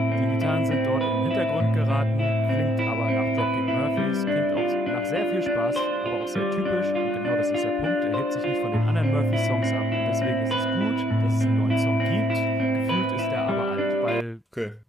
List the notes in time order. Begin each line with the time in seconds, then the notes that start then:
Already playing: A2 C4 E4 A4
0.12 C4
0.42 E4
0.71 C4
1.01 B4
1.31 E4
1.60 A2
1.90 C4
2.19 E4
2.49 C4
2.79 E4
3.08 C4
3.38 B4
3.68 E4
3.97 G3
4.27 D4
4.57 F4
4.86 D4
5.16 F4
5.46 D4
5.76 C5
6.05 F4
6.35 G3
6.65 D4
6.95 F4
7.25 D4
7.54 F4
7.84 D4
8.14 C5
8.44 F4
8.74 A2
9.03 C4
9.33 E4
9.63 C4
9.92 E4
10.22 C4
10.51 B4
10.81 E4
11.11 A2
11.41 C4
11.70 E4
12.00 C4
12.30 E4
12.60 C4
12.89 B4
13.19 E4
13.49 G3
13.78 D4
14.08 F4